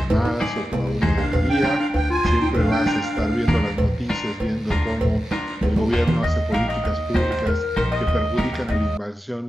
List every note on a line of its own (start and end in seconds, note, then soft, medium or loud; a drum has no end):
0.10 0.23 G#1 loud
0.10 bombo low medium
0.10 cowbell loud
0.10 high timbale medium
0.10 long guiro medium
0.25 high timbale medium
0.40 0.62 D#4 medium
0.40 0.62 G#4 medium
0.40 0.62 D5 loud
0.40 bombo rim medium
0.40 high conga medium
0.40 high timbale medium
0.40 short guiro medium
0.56 low timbale medium
0.56 short guiro medium
0.72 0.96 C2 medium
0.72 cowbell medium
0.72 low timbale medium
0.72 long guiro medium
0.87 low timbale medium
1.02 1.27 C2 medium
1.02 1.24 D#4 medium
1.02 1.24 G#4 medium
1.02 1.24 C5 medium
1.02 bombo low medium
1.02 bombo rim medium
1.02 high conga medium
1.02 low conga medium
1.02 low timbale medium
1.02 short guiro medium
1.18 1.47 D4 medium
1.18 1.47 F5 medium
1.18 bombo rim medium
1.18 low timbale loud
1.18 short guiro medium
1.33 1.45 A#1 medium
1.33 bombo low medium
1.33 cowbell loud
1.33 long guiro medium
1.49 1.77 D4 medium
1.49 1.77 G5 loud
1.63 1.85 D4 medium
1.63 1.86 F4 medium
1.63 1.86 A#4 medium
1.63 bombo rim medium
1.63 high conga medium
1.63 short guiro medium
1.79 1.87 D4 medium
1.79 1.87 F5 medium
1.79 short guiro medium
1.94 2.19 D2 medium
1.94 2.08 D4 medium
1.94 2.09 G5 loud
1.94 cowbell medium
1.94 long guiro medium
2.10 2.38 F4 medium
2.10 2.39 G#5 loud
2.24 2.49 D2 medium
2.24 2.47 D4 medium
2.24 2.47 F4 medium
2.24 2.47 C5 medium
2.24 bombo low medium
2.24 bombo rim medium
2.24 high conga medium
2.24 short guiro medium
2.41 2.48 D#4 medium
2.41 2.49 G5 medium
2.41 short guiro medium
2.55 2.68 A#1 loud
2.55 2.70 D4 medium
2.55 2.71 F5 medium
2.55 bombo low medium
2.55 cowbell loud
2.55 long guiro medium
2.71 2.99 D4 medium
2.71 2.99 G5 loud
2.86 3.08 D4 medium
2.86 3.08 F4 medium
2.86 3.08 A#4 medium
2.86 bombo rim medium
2.86 high conga medium
2.86 short guiro medium
3.01 3.59 D4 medium
3.01 3.59 F5 medium
3.01 short guiro medium
3.17 3.42 D2 loud
3.17 cowbell medium
3.17 long guiro medium
3.48 3.72 D2 medium
3.48 3.69 D4 medium
3.48 3.70 F4 medium
3.48 3.70 A#4 loud
3.48 bombo low medium
3.48 bombo rim medium
3.48 high conga medium
3.48 low conga medium
3.48 low timbale medium
3.48 short guiro medium
3.64 short guiro medium
3.78 3.91 A#1 loud
3.78 bombo low loud
3.78 cowbell loud
3.78 long guiro medium
4.09 4.31 D4 medium
4.09 4.31 F4 medium
4.09 4.31 A#4 loud
4.09 bombo rim medium
4.09 high conga medium
4.09 short guiro medium
4.26 short guiro medium
4.40 4.64 D2 medium
4.40 cowbell medium
4.40 long guiro medium
4.70 4.95 D2 medium
4.70 4.92 D4 medium
4.70 4.92 F4 medium
4.70 4.92 A#4 medium
4.70 bombo low medium
4.70 bombo rim medium
4.70 high conga medium
4.70 short guiro medium
4.86 short guiro medium
5.01 5.13 A#1 loud
5.01 bombo low medium
5.01 cowbell loud
5.01 long guiro medium
5.31 5.53 D4 medium
5.31 5.53 F4 medium
5.31 5.54 A#4 medium
5.31 bombo rim medium
5.31 high conga medium
5.31 high timbale medium
5.31 short guiro medium
5.47 short guiro medium
5.61 5.87 D2 medium
5.61 cowbell medium
5.61 high conga medium
5.61 low timbale medium
5.61 long guiro medium
5.76 high conga loud
5.76 low timbale medium
5.92 6.18 D2 medium
5.92 6.14 D4 medium
5.92 6.15 F4 medium
5.92 6.15 C5 medium
5.92 bombo low medium
5.92 bombo rim medium
5.92 short guiro medium
6.08 bombo rim medium
6.08 low conga loud
6.08 low timbale medium
6.08 short guiro medium
6.22 6.48 D#2 medium
6.22 6.54 D#5 loud
6.22 bombo low medium
6.22 bombo rim medium
6.22 high conga soft
6.22 high timbale medium
6.22 long guiro medium
6.52 6.79 A#1 medium
6.52 6.76 D#4 medium
6.52 6.76 G4 medium
6.52 6.76 A#4 medium
6.52 6.68 F5 medium
6.52 bombo rim medium
6.52 high conga medium
6.52 high timbale medium
6.52 short guiro medium
6.68 7.17 D#5 loud
6.68 bombo rim medium
6.68 high timbale medium
6.68 short guiro medium
6.84 7.10 D#2 medium
6.84 bombo rim medium
6.84 high conga soft
6.84 high timbale medium
6.84 long guiro medium
7.14 7.40 D#2 medium
7.14 7.37 D#4 medium
7.14 7.37 G4 medium
7.14 7.46 C5 medium
7.14 7.37 C5 medium
7.14 bombo low medium
7.14 bombo rim medium
7.14 high conga medium
7.14 high timbale medium
7.14 low timbale medium
7.14 short guiro medium
7.31 bombo rim medium
7.31 high timbale medium
7.31 short guiro medium
7.46 7.71 D#2 medium
7.46 7.75 A#4 medium
7.46 bombo low medium
7.46 bombo rim medium
7.46 high conga soft
7.46 high timbale medium
7.46 long guiro medium
7.76 8.01 A#1 medium
7.76 7.98 D#4 medium
7.76 7.99 G4 medium
7.76 7.84 A#4 medium
7.76 7.99 C5 medium
7.76 bombo rim medium
7.76 high conga medium
7.76 high timbale medium
7.76 short guiro medium
7.92 8.50 D#5 loud
7.92 bombo rim medium
7.92 high timbale medium
7.92 short guiro medium
8.07 8.32 D#2 medium
8.07 bombo rim medium
8.07 high conga soft
8.07 high timbale medium
8.07 long guiro medium
8.38 8.63 D#2 medium
8.38 8.60 D#4 medium
8.38 8.60 G4 medium
8.38 8.60 A#4 medium
8.38 bombo low medium
8.38 bombo rim medium
8.38 high conga medium
8.38 high timbale medium
8.38 low timbale medium
8.38 short guiro medium
8.53 bombo rim medium
8.53 high timbale medium
8.53 short guiro medium
8.69 8.94 D#2 loud
8.69 8.97 D#5 medium
8.69 bombo low medium
8.69 bombo rim medium
8.69 high conga soft
8.69 high timbale medium
8.69 long guiro medium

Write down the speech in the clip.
de más o por una auditoría, siempre vas a estar viendo las noticias, viendo cómo el gobierno hace políticas públicas que perjudican a la inversión